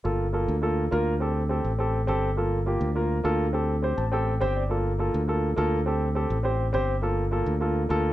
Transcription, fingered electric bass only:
X:1
M:4/4
L:1/8
Q:1/4=206
K:Gm
V:1 name="Fingered electric bass" clef=bass
G,,,3 D,,3 D,,2- | D,,3 A,,,3 G,,,2- | G,,,3 D,,3 D,,2- | D,,3 A,,,3 G,,,2- |
G,,,3 D,,3 D,,2- | D,,3 A,,,3 G,,,2- | G,,,3 D,,3 D,,2 |]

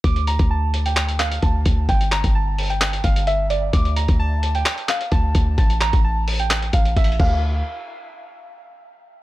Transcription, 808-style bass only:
X:1
M:4/4
L:1/16
Q:1/4=130
K:Dm
V:1 name="808-style bass" clef=bass
D,,3 D,,8- D,, D,,2 D,,2 | G,,,3 G,,,6- G,,, G,,,6 | D,,3 D,,4- D,, z4 D,,2 D,,2 | A,,,3 A,,,6- A,,, A,,,2 A,,,2 D,,2- |
D,,2 z12 z2 |]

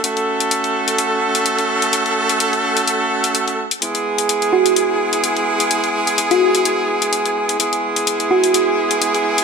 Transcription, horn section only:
X:1
M:4/4
L:1/8
Q:"Swing 16ths" 1/4=127
K:Emix
V:1 name="Horn section"
[A,CFA]8- | [A,CFA]8 | [G,B,EG]8- | [G,B,EG]8 |
[G,B,EG]8 |]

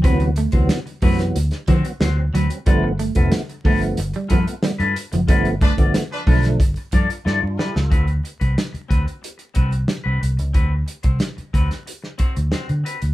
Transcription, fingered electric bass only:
X:1
M:4/4
L:1/16
Q:1/4=91
K:G
V:1 name="Fingered electric bass" clef=bass
D,,3 D,, z2 F,,2 D,, z D, z D,,2 D,, z | G,,,3 =F,,, z2 G,,,2 G,,, z G,, z2 G,, z ^F,,, | G,,,3 G,,, z2 B,,,2 G,,, z G,, z G,, G,, z ^C,, | D,,2 z C,, z2 D,, z3 C,,2 z C,, C,, ^C,, |
D,,2 z C,, z2 D,, z4 D,, z D, z D,, |]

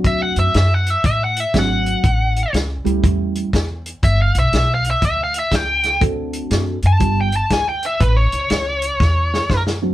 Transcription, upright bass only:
X:1
M:4/4
L:1/8
Q:"Swing" 1/4=121
K:Ador
V:1 name="Upright bass" clef=bass
D,, F,, F,,2 A,,2 ^G,,,2 | A,,,2 ^C,, C,, E,,2 E,,2 | G,,, B,,, B,,,2 D,,2 ^C,,2 | D,,2 F,, F,, G,,,2 D,,2 |
A,,, ^C,, C,,2 E,,2 F,,2 |]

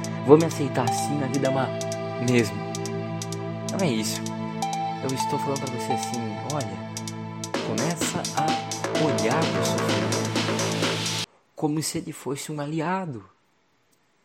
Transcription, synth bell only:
X:1
M:4/4
L:1/16
Q:"Swing 16ths" 1/4=128
K:C
V:1 name="Synth bell"
z6 z g g z3 e4- | e2 z12 z2 | z6 z g g z3 a a z2 | z2 g3 z8 z3 |
z6 z g g z3 e4- | e2 z12 z2 |]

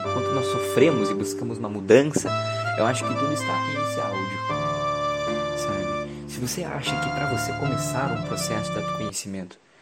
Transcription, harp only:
X:1
M:3/4
L:1/8
Q:1/4=79
K:Dm
V:1 name="Harp" clef=bass
G,,2 [G,B,D]4 | A,,2 [A,CE]4 | D,,2 [A,DF]4 | D,, A,, D, F,3 |]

